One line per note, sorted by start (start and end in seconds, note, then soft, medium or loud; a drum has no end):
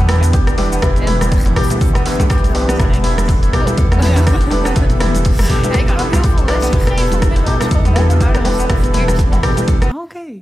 0.00 0.35 E2 medium
0.00 9.92 E3 medium
0.00 0.71 B3 medium
0.00 9.92 B3 medium
0.00 0.30 D4 medium
0.00 9.92 D4 medium
0.00 0.33 G4 medium
0.00 2.78 G4 medium
0.00 1.16 A4 medium
0.09 0.56 B3 medium
0.09 0.56 D4 medium
0.09 0.82 E4 medium
0.09 0.56 E4 medium
0.09 0.56 G4 medium
0.09 0.56 B4 medium
0.09 cross-stick loud
0.09 mid tom medium
0.09 open hi-hat medium
0.23 closed hi-hat soft
0.23 shaker medium
0.33 0.80 E1 medium
0.33 1.56 G4 medium
0.33 kick loud
0.33 closed hi-hat medium
0.33 darbuka tek medium
0.33 shaker medium
0.47 cross-stick medium
0.47 closed hi-hat soft
0.47 shaker soft
0.58 0.80 B3 medium
0.58 0.80 D4 medium
0.58 2.26 D4 medium
0.58 0.80 E4 medium
0.58 0.80 G4 medium
0.58 0.80 B4 loud
0.58 open hi-hat medium
0.58 darbuka ka loud
0.58 darbuka tek medium
0.58 low conga loud
0.72 1.95 B3 medium
0.72 shaker medium
0.82 1.53 E1 loud
0.82 1.67 B3 loud
0.82 1.67 D4 medium
0.82 1.07 E4 medium
0.82 1.67 E4 loud
0.82 1.67 G4 medium
0.82 1.67 B4 loud
0.82 kick loud
0.82 cross-stick medium
0.82 closed hi-hat medium
0.82 darbuka tek medium
0.82 darbuka dum medium
0.82 shaker medium
0.96 closed hi-hat soft
0.96 high conga loud
0.96 shaker soft
1.07 1.45 E4 loud
1.07 mid tom medium
1.07 open hi-hat medium
1.07 high conga loud
1.21 cross-stick medium
1.21 closed hi-hat soft
1.21 high conga medium
1.21 darbuka tek medium
1.21 low conga loud
1.21 shaker medium
1.32 kick loud
1.32 closed hi-hat medium
1.32 shaker medium
1.45 2.05 E4 medium
1.45 closed hi-hat soft
1.45 mid tom medium
1.45 darbuka tek medium
1.45 shaker soft
1.56 1.68 A1 loud
1.56 2.30 G4 medium
1.56 cross-stick loud
1.56 open hi-hat medium
1.56 high conga medium
1.56 darbuka dum medium
1.70 1.87 B3 medium
1.70 1.87 D4 medium
1.70 1.86 E4 medium
1.70 1.86 G4 medium
1.70 1.87 B4 medium
1.70 closed hi-hat soft
1.70 darbuka tek medium
1.70 low conga medium
1.70 shaker medium
1.81 3.13 A4 medium
1.81 kick loud
1.81 closed hi-hat medium
1.81 mid tom medium
1.81 shaker medium
1.95 2.68 B3 medium
1.95 cross-stick medium
1.95 closed hi-hat soft
1.95 shaker soft
2.06 2.52 B3 medium
2.06 2.52 D4 medium
2.06 2.79 E4 medium
2.06 2.52 E4 medium
2.06 2.52 G4 medium
2.06 2.52 B4 medium
2.06 open hi-hat medium
2.06 darbuka ka loud
2.06 high conga medium
2.06 darbuka tek medium
2.20 2.76 B1 loud
2.20 closed hi-hat soft
2.20 darbuka ka loud
2.20 low conga medium
2.20 shaker medium
2.30 3.53 G4 medium
2.30 kick loud
2.30 cross-stick medium
2.30 closed hi-hat medium
2.30 darbuka tek loud
2.30 shaker medium
2.44 closed hi-hat soft
2.44 shaker soft
2.55 2.77 B3 medium
2.55 4.22 D4 medium
2.55 2.77 D4 medium
2.55 2.77 E4 medium
2.55 2.77 G4 medium
2.55 2.77 B4 loud
2.55 open hi-hat medium
2.55 darbuka ka loud
2.55 darbuka tek medium
2.69 3.91 B3 medium
2.69 cross-stick medium
2.69 closed hi-hat soft
2.69 high conga loud
2.69 shaker medium
2.79 3.50 E1 loud
2.79 3.64 B3 loud
2.79 3.64 D4 medium
2.79 3.03 E4 medium
2.79 3.64 E4 medium
2.79 3.64 G4 medium
2.79 9.92 A4 medium
2.79 3.64 B4 loud
2.79 kick loud
2.79 cross-stick medium
2.79 closed hi-hat medium
2.79 darbuka dum medium
2.79 shaker medium
2.93 closed hi-hat soft
2.93 high conga medium
2.93 shaker soft
3.04 3.42 E4 loud
3.04 open hi-hat medium
3.04 darbuka tek medium
3.04 high conga loud
3.17 cross-stick medium
3.17 closed hi-hat soft
3.17 high conga medium
3.17 low conga loud
3.17 shaker medium
3.28 kick loud
3.28 closed hi-hat medium
3.28 darbuka tek medium
3.28 shaker medium
3.42 4.02 E4 medium
3.42 closed hi-hat soft
3.42 shaker soft
3.53 3.65 A1 medium
3.53 4.26 G4 medium
3.53 cross-stick medium
3.53 open hi-hat medium
3.53 high conga medium
3.53 darbuka tek medium
3.53 darbuka dum medium
3.67 3.83 B3 medium
3.67 3.83 D4 medium
3.67 3.83 E4 medium
3.67 3.83 G4 medium
3.67 3.83 B4 medium
3.67 closed hi-hat soft
3.67 low conga medium
3.67 shaker medium
3.77 4.29 E2 medium
3.77 5.10 A4 medium
3.77 kick loud
3.77 closed hi-hat medium
3.77 low conga medium
3.77 shaker medium
3.92 4.65 B3 medium
3.92 cross-stick medium
3.92 closed hi-hat soft
3.92 mid tom medium
3.92 darbuka tek medium
3.92 shaker soft
4.02 4.49 B3 medium
4.02 4.49 D4 medium
4.02 4.75 E4 medium
4.02 4.49 E4 medium
4.02 4.49 G4 medium
4.02 4.49 B4 medium
4.02 mid tom loud
4.02 open hi-hat medium
4.16 closed hi-hat soft
4.16 darbuka tek medium
4.16 shaker medium
4.27 4.73 E1 medium
4.27 5.50 G4 medium
4.27 kick loud
4.27 cross-stick medium
4.27 closed hi-hat medium
4.27 shaker medium
4.41 closed hi-hat soft
4.41 darbuka tek medium
4.41 shaker soft
4.50 4.74 B3 medium
4.50 4.74 D4 medium
4.50 6.20 D4 medium
4.50 4.74 E4 medium
4.50 4.74 G4 medium
4.50 4.74 B4 loud
4.50 open hi-hat medium
4.50 darbuka ka loud
4.50 low conga loud
4.65 5.88 B3 medium
4.65 cross-stick medium
4.65 shaker medium
4.75 5.47 E1 loud
4.75 5.61 B3 loud
4.75 5.61 D4 medium
4.75 5.00 E4 medium
4.75 5.61 E4 medium
4.75 5.61 G4 loud
4.75 5.61 B4 loud
4.75 kick loud
4.75 closed hi-hat medium
4.75 darbuka tek medium
4.75 darbuka dum loud
4.75 shaker medium
4.90 closed hi-hat soft
4.90 high conga medium
4.90 shaker soft
5.00 5.39 E4 loud
5.00 cross-stick medium
5.00 mid tom loud
5.00 open hi-hat medium
5.00 high conga loud
5.00 darbuka tek medium
5.14 closed hi-hat soft
5.14 high conga medium
5.14 low conga loud
5.14 shaker medium
5.25 kick loud
5.25 closed hi-hat medium
5.25 darbuka tek medium
5.25 shaker medium
5.39 5.99 E4 medium
5.39 cross-stick medium
5.39 closed hi-hat soft
5.39 mid tom medium
5.39 shaker soft
5.49 5.61 A1 loud
5.49 6.24 G4 medium
5.49 open hi-hat medium
5.49 high conga medium
5.49 darbuka dum medium
5.64 5.80 B3 medium
5.64 5.80 D4 medium
5.64 5.80 E4 medium
5.64 5.80 G4 medium
5.64 5.80 B4 medium
5.64 closed hi-hat soft
5.64 darbuka tek medium
5.64 low conga medium
5.64 shaker medium
5.74 7.06 A4 medium
5.74 kick loud
5.74 cross-stick medium
5.74 closed hi-hat medium
5.74 mid tom medium
5.74 shaker medium
5.88 6.62 B3 medium
5.88 closed hi-hat soft
5.88 darbuka tek loud
5.88 shaker soft
5.99 6.46 B3 medium
5.99 6.46 D4 medium
5.99 6.46 E4 medium
5.99 6.72 E4 medium
5.99 6.46 G4 medium
5.99 6.46 B4 medium
5.99 open hi-hat medium
5.99 darbuka ka loud
5.99 high conga medium
6.13 6.70 B1 medium
6.13 cross-stick medium
6.13 closed hi-hat soft
6.13 darbuka ka loud
6.13 darbuka tek medium
6.13 low conga medium
6.13 shaker medium
6.24 7.46 G4 medium
6.24 kick loud
6.24 closed hi-hat medium
6.24 shaker medium
6.38 closed hi-hat soft
6.38 shaker soft
6.48 6.71 B3 medium
6.48 8.16 D4 medium
6.48 6.71 D4 medium
6.48 6.71 E4 medium
6.48 6.71 G4 medium
6.48 6.71 B4 loud
6.48 cross-stick medium
6.48 open hi-hat medium
6.48 darbuka ka loud
6.48 darbuka tek medium
6.62 7.85 B3 medium
6.62 closed hi-hat soft
6.62 high conga loud
6.62 shaker medium
6.73 7.44 E1 medium
6.73 7.57 B3 loud
6.73 7.57 D4 medium
6.73 6.97 E4 medium
6.73 7.57 E4 medium
6.73 7.57 G4 medium
6.73 7.57 B4 loud
6.73 kick loud
6.73 closed hi-hat medium
6.73 darbuka tek medium
6.73 darbuka dum medium
6.73 shaker medium
6.87 cross-stick medium
6.87 closed hi-hat soft
6.87 high conga medium
6.87 shaker soft
6.98 7.36 E4 loud
6.98 open hi-hat loud
6.98 darbuka tek medium
6.98 high conga loud
7.11 closed hi-hat soft
7.11 high conga medium
7.11 low conga loud
7.11 shaker medium
7.22 kick loud
7.22 cross-stick medium
7.22 closed hi-hat medium
7.22 shaker medium
7.36 7.96 E4 medium
7.36 closed hi-hat soft
7.36 darbuka tek medium
7.36 shaker soft
7.46 7.58 A1 loud
7.46 8.20 G4 medium
7.46 open hi-hat medium
7.46 high conga medium
7.46 darbuka dum loud
7.61 7.77 B3 medium
7.61 7.77 D4 medium
7.61 7.77 E4 medium
7.61 7.77 G4 medium
7.61 7.77 B4 medium
7.61 cross-stick medium
7.61 closed hi-hat soft
7.61 darbuka tek medium
7.61 low conga medium
7.61 shaker medium
7.71 8.22 E2 medium
7.71 9.03 A4 medium
7.71 kick loud
7.71 closed hi-hat medium
7.71 low conga medium
7.71 shaker medium
7.85 8.58 B3 medium
7.85 closed hi-hat soft
7.85 mid tom medium
7.85 darbuka tek medium
7.85 shaker soft
7.96 8.43 B3 medium
7.96 8.43 D4 medium
7.96 8.43 E4 medium
7.96 8.69 E4 medium
7.96 8.43 G4 medium
7.96 8.43 B4 medium
7.96 cross-stick medium
7.96 mid tom medium
7.96 open hi-hat medium
8.10 closed hi-hat soft
8.10 shaker medium
8.20 8.66 E1 medium
8.20 9.43 G4 medium
8.20 kick loud
8.20 closed hi-hat medium
8.20 darbuka tek medium
8.20 shaker medium
8.35 cross-stick medium
8.35 closed hi-hat soft
8.35 shaker soft
8.45 8.67 B3 medium
8.45 9.92 D4 medium
8.45 8.67 D4 medium
8.45 8.67 E4 medium
8.45 8.67 G4 medium
8.45 8.67 B4 loud
8.45 open hi-hat medium
8.45 darbuka ka loud
8.45 darbuka tek medium
8.45 low conga loud
8.59 9.82 B3 medium
8.59 shaker medium
8.69 9.40 E1 loud
8.69 9.54 B3 loud
8.69 9.54 D4 medium
8.69 9.54 E4 medium
8.69 8.94 E4 medium
8.69 9.54 G4 medium
8.69 9.54 B4 loud
8.69 kick loud
8.69 cross-stick medium
8.69 closed hi-hat medium
8.69 darbuka tek medium
8.69 darbuka dum loud
8.69 shaker medium
8.83 closed hi-hat soft
8.83 high conga medium
8.83 shaker soft
8.94 9.32 E4 loud
8.94 mid tom medium
8.94 open hi-hat loud
8.94 darbuka ka medium
8.94 high conga loud
9.08 cross-stick medium
9.08 closed hi-hat soft
9.08 darbuka tek medium
9.08 high conga medium
9.08 low conga loud
9.08 shaker medium
9.19 kick loud
9.19 closed hi-hat medium
9.19 shaker medium
9.32 9.92 E4 medium
9.32 closed hi-hat soft
9.32 mid tom medium
9.32 darbuka tek medium
9.32 shaker soft
9.43 9.55 A1 medium
9.43 9.92 G4 medium
9.43 cross-stick loud
9.43 open hi-hat medium
9.43 high conga medium
9.43 darbuka dum loud
9.57 9.73 B3 medium
9.57 9.73 D4 medium
9.57 9.73 E4 medium
9.57 9.73 G4 medium
9.57 9.73 B4 medium
9.57 closed hi-hat soft
9.57 darbuka tek medium
9.57 low conga loud
9.57 shaker medium
9.68 9.92 A4 medium
9.68 kick loud
9.68 closed hi-hat medium
9.68 mid tom medium
9.68 shaker medium
9.82 9.92 B3 medium
9.82 cross-stick medium
9.82 closed hi-hat soft
9.82 shaker soft